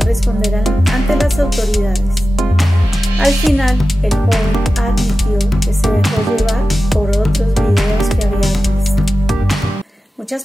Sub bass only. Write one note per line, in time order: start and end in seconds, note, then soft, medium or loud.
0.01 0.76 F1 loud
0.77 0.87 F2 medium
0.88 1.73 D#1 medium
1.74 2.48 F1 loud
2.50 2.83 F2 medium
2.82 3.24 D#1 loud
3.25 3.45 D#1 medium
3.47 4.21 G1 loud
4.23 4.32 G2 loud
4.33 5.18 F1 medium
5.19 5.94 G1 loud
5.95 6.05 G2 medium
6.38 6.90 F1 loud
6.92 7.66 G1 loud
7.68 7.77 G2 medium
7.78 8.63 F1 medium
8.64 9.39 G1 loud
9.41 9.50 G2 medium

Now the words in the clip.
responder ante las autoridades. Al final, el joven admitió que se dejó llevar por otros videos que había visto. Muchas